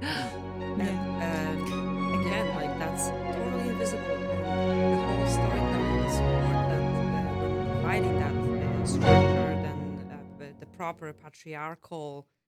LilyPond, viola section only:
\new Staff \with { instrumentName = "Viola section" } { \time 4/4 \key fis \major \tempo 4 = 108 << { fis'1 | eis'1 | fis'4 fis'8 eis'8 dis'4 eis'4 | fis'4 fis'2~ fis'8 r8 |
fis'8 r2. r8 | } \\ { cis'1~ | cis'1 | cis'4 cis'4 b4 b4 | ais4 ais2~ ais8 r8 |
ais8 r2. r8 | } >> }